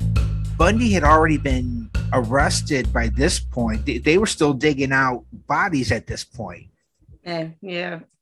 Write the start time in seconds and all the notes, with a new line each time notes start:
0.00 A1, closed hi-hat
0.16 G#1, kick, cross-stick, closed hi-hat
0.45 closed hi-hat
0.60 F#1, kick, cross-stick, closed hi-hat
0.90 closed hi-hat
1.05 G#1, kick, closed hi-hat
1.50 F#1, kick, closed hi-hat
1.95 A1, kick, cross-stick, closed hi-hat
2.24 closed hi-hat
2.40 A1, kick, closed hi-hat
2.69 closed hi-hat
2.84 B1, kick, closed hi-hat
3.29 kick, closed hi-hat
3.59 B1, closed hi-hat
3.74 C#2, kick, cross-stick, closed hi-hat
4.03 closed hi-hat
4.18 D2, kick, closed hi-hat
4.48 closed hi-hat
4.64 C#2, kick, closed hi-hat
5.09 B1, kick, closed hi-hat
5.53 A1, kick, cross-stick, closed hi-hat
5.83 closed hi-hat
5.98 kick, closed hi-hat
6.28 closed hi-hat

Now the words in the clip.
Bundy had already been arrested by this point. They, they were still digging out bodies at this point. Yeah, yeah.